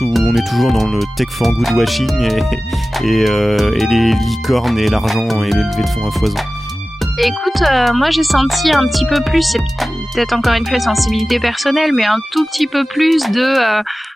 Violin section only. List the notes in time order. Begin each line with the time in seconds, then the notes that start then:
Already playing: D6
0.16 F6
0.38 G6
0.59 C6
1.23 D6
1.66 D#6
1.87 D6
2.09 F6
2.30 A#5
2.94 C6
3.59 D6
3.80 D#6
4.01 C6
4.66 D6
5.09 D#6
5.30 D6
5.51 G6
5.73 C6
6.37 D6
7.02 F6
7.24 G6
7.45 C6
8.09 D6
8.51 D#6
8.73 D6
8.94 F6
9.15 A#5
9.80 C6
10.44 D6
10.66 D#6
10.87 C6
11.52 D6
11.95 D#6
12.16 D6
12.36 G5
12.59 C5
13.23 D5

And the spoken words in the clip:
où on est toujours dans le tech for good washing et, et, et les licornes et l'argent et les levées de fonds à foison? Écoute, euh, moi j'ai senti un petit peu plus, c'est peut-être encore une fois sensibilité personnelle, mais un tout petit peu plus de, euh,